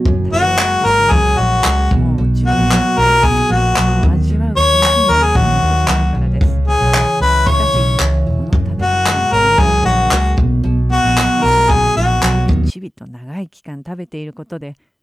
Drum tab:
CP |--x---x-|--x---x-|--x---x-|--x---x-|
BD |o---o--o|----o--o|----o---|o---o---|

CP |--x---x-|--x---x-|
BD |o---o--o|----o--o|